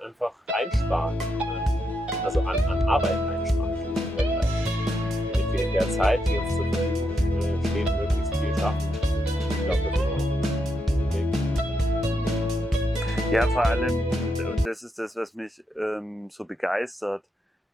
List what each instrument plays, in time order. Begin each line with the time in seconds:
0.49 clean electric guitar E5
0.71 picked electric bass A1, twelve-string acoustic guitar A2 E3 A3 C#4 E4, kick, closed hi-hat
1.07 twelve-string acoustic guitar A3 C#4 E4
1.20 twelve-string acoustic guitar A2 E3 A3 C#4 E4, cross-stick, closed hi-hat
1.40 twelve-string acoustic guitar E3 A3, clean electric guitar G#5
1.45 twelve-string acoustic guitar C#4 E4
1.55 twelve-string acoustic guitar A3 C#4 E4
1.66 kick, closed hi-hat
1.77 twelve-string acoustic guitar A3 C#4 E4
1.87 twelve-string acoustic guitar E3 A3 C#4 E4
2.08 twelve-string acoustic guitar A2 E3 A3 E4, clean electric guitar F#5, cross-stick, closed hi-hat
2.13 twelve-string acoustic guitar C#4
2.21 twelve-string acoustic guitar A3 C#4 E4
2.35 kick
2.44 twelve-string acoustic guitar A3 C#4 E4
2.54 twelve-string acoustic guitar E2 B2, clean electric guitar E5
2.58 picked electric bass E1, twelve-string acoustic guitar E3 G#3 B3 E4, kick, closed hi-hat
2.81 kick
2.93 twelve-string acoustic guitar E3 G#3 B3 E4
3.00 clean electric guitar E5, closed hi-hat
3.04 twelve-string acoustic guitar E2 B2 E3 G#3 B3 E4, snare
3.26 twelve-string acoustic guitar E3 G#3 B3 E4
3.38 twelve-string acoustic guitar E3 G#3 B3 E4
3.49 kick, closed hi-hat
3.62 twelve-string acoustic guitar E3 G#3 B3 E4
3.73 twelve-string acoustic guitar E3 G#3 B3 E4
3.83 twelve-string acoustic guitar E3 G#3 B3 E4
3.95 twelve-string acoustic guitar E2 B2 E3 G#3 B3 E4, snare, closed hi-hat
4.05 twelve-string acoustic guitar E3 G#3 B3 E4
4.19 clean electric guitar E5, kick
4.28 twelve-string acoustic guitar E3 G#3 B3 E4
4.41 picked electric bass A1, twelve-string acoustic guitar A2 E3 A3 C#4 E4, kick, crash
4.65 picked electric bass A1, clean electric guitar C#5, closed hi-hat
4.77 twelve-string acoustic guitar A3 C#4 E4
4.87 twelve-string acoustic guitar A2 E3 A3 C#4 E4, snare, closed hi-hat
5.11 closed hi-hat
5.23 twelve-string acoustic guitar A3 C#4 E4
5.34 picked electric bass A1, clean electric guitar C#5, kick, closed hi-hat
5.46 twelve-string acoustic guitar A3 C#4 E4
5.56 twelve-string acoustic guitar E3 A3 C#4 E4, clean electric guitar B4, closed hi-hat
5.69 twelve-string acoustic guitar A3 C#4 E4
5.79 twelve-string acoustic guitar A2 E3 A3 C#4 E4, snare, closed hi-hat
6.03 twelve-string acoustic guitar E3 A3 C#4, clean electric guitar A4, kick, closed hi-hat
6.07 twelve-string acoustic guitar E4
6.15 twelve-string acoustic guitar A3 C#4 E4
6.25 picked electric bass E1, twelve-string acoustic guitar E2 B2 E3 G#3 B3 E4, clean electric guitar B4, kick, closed hi-hat
6.49 picked electric bass E1, closed hi-hat
6.61 twelve-string acoustic guitar E3 G#3 B3 E4
6.73 twelve-string acoustic guitar E2 B2 E3 G#3 B3 E4, snare, closed hi-hat
6.95 closed hi-hat
7.08 twelve-string acoustic guitar E3 G#3 B3 E4
7.18 picked electric bass E1, kick, closed hi-hat
7.31 twelve-string acoustic guitar E3 G#3 B3 E4
7.41 twelve-string acoustic guitar E3 G#3 B3 E4, closed hi-hat
7.53 twelve-string acoustic guitar E3 G#3 B3 E4
7.64 twelve-string acoustic guitar E2 B2 E3 G#3 B3 E4, snare, closed hi-hat
7.87 twelve-string acoustic guitar E3 G#3, clean electric guitar E5, kick, closed hi-hat
7.91 twelve-string acoustic guitar B3 E4
7.98 twelve-string acoustic guitar E3 G#3 B3 E4
8.09 picked electric bass D2, twelve-string acoustic guitar D3 F#3 A3 D4 E4, kick, closed hi-hat
8.32 picked electric bass D2, clean electric guitar C#5, closed hi-hat
8.44 twelve-string acoustic guitar A3 D4 E4
8.55 twelve-string acoustic guitar D3 F#3 A3 D4 E4, snare, closed hi-hat
8.80 closed hi-hat
8.91 twelve-string acoustic guitar A3 D4 E4, snare
9.03 picked electric bass D2, clean electric guitar C#5, kick, closed hi-hat
9.14 twelve-string acoustic guitar A3 D4 E4
9.25 twelve-string acoustic guitar F#3 A3 D4 E4, clean electric guitar B4, closed hi-hat
9.36 twelve-string acoustic guitar A3 D4 E4, snare
9.48 twelve-string acoustic guitar D3 F#3 A3 D4 E4, snare, closed hi-hat
9.70 twelve-string acoustic guitar F#3 A3 D4 E4, clean electric guitar A4, kick, closed hi-hat
9.83 twelve-string acoustic guitar A3 D4 E4
9.93 picked electric bass C#2, twelve-string acoustic guitar C#3 E3 G#3 C#4 E4, clean electric guitar C#5, kick, closed hi-hat
10.17 picked electric bass C#2, closed hi-hat
10.28 twelve-string acoustic guitar G#3 C#4 E4
10.42 twelve-string acoustic guitar C#3 E3 G#3 C#4 E4, snare, closed hi-hat
10.66 closed hi-hat
10.75 twelve-string acoustic guitar G#3 C#4 E4
10.88 picked electric bass C#2, kick, closed hi-hat
10.98 twelve-string acoustic guitar G#3 C#4 E4
11.10 picked electric bass E2, twelve-string acoustic guitar E3 G#3 C#4 E4, closed hi-hat
11.32 picked electric bass C#2, twelve-string acoustic guitar C#3 E3 G#3 C#4 E4, snare, closed hi-hat
11.55 picked electric bass B1, twelve-string acoustic guitar E3 G#3 C#4 E4, clean electric guitar E5, kick, closed hi-hat
11.67 twelve-string acoustic guitar G#3 C#4 E4
11.78 picked electric bass A1, twelve-string acoustic guitar A2 E3 A3 C#4 E4, kick, closed hi-hat
12.03 picked electric bass A1, clean electric guitar C#5, closed hi-hat
12.12 twelve-string acoustic guitar A3 C#4 E4
12.24 twelve-string acoustic guitar A2 E3 A3 C#4 E4, snare, closed hi-hat
12.50 closed hi-hat
12.59 twelve-string acoustic guitar A3 C#4 E4
12.72 picked electric bass A1, clean electric guitar C#5, kick, closed hi-hat
12.82 twelve-string acoustic guitar A3 C#4 E4
12.93 twelve-string acoustic guitar E3 A3 C#4 E4, clean electric guitar B4, closed hi-hat
13.06 twelve-string acoustic guitar A3 C#4 E4, snare
13.16 twelve-string acoustic guitar A2 E3 A3 C#4 E4, snare, closed hi-hat
13.39 twelve-string acoustic guitar E3 A3 C#4 E4, clean electric guitar A4, kick, closed hi-hat
13.51 twelve-string acoustic guitar A3 C#4 E4
13.64 picked electric bass E1, twelve-string acoustic guitar E2 B2 E3 G#3 B3 E4, clean electric guitar B4, kick, closed hi-hat
13.87 picked electric bass E1, closed hi-hat
13.98 twelve-string acoustic guitar E3 G#3 B3 E4
14.10 twelve-string acoustic guitar E2 B2 E3 G#3 B3 E4, snare, closed hi-hat
14.35 closed hi-hat
14.45 twelve-string acoustic guitar E3 G#3 B3 E4
14.58 picked electric bass E1, kick, closed hi-hat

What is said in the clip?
einfach einsparen, ähm, also an, an Arbeit einsparen, schlicht und ergreifend, damit wir in der Zeit, die uns zur Verfügung äh, steht, möglichst viel schaffen. Und ich glaube, da sind wir auf einem guten Weg. Mhm. Ja, vor allem, und, und das ist das, was mich ähm, so begeistert,